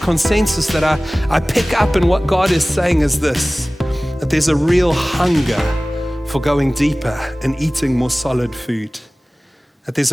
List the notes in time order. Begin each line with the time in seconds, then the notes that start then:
Already playing: D4 G4 B4
0.03 F1
0.25 E1 E4 G4 B4, kick
0.47 E1
0.69 E1, snare
0.91 E1
1.14 E1, kick
1.36 E1
1.58 E1, snare
1.80 D2 D4 G4 B4, kick
2.03 kick
2.25 D2
2.47 D2, snare
2.69 D2
2.91 D2, kick
3.14 D2
3.36 D2, snare
3.58 B1
3.80 C2 E4 G4 C5, kick
4.03 C2
4.25 C2
4.47 C2
4.69 C2, kick, snare
4.91 C2 E4 G4 C5, snare
5.14 C2, snare
5.25 snare
5.36 G1, snare
5.47 snare
5.56 A1 E4 A4, kick, clap
5.60 C5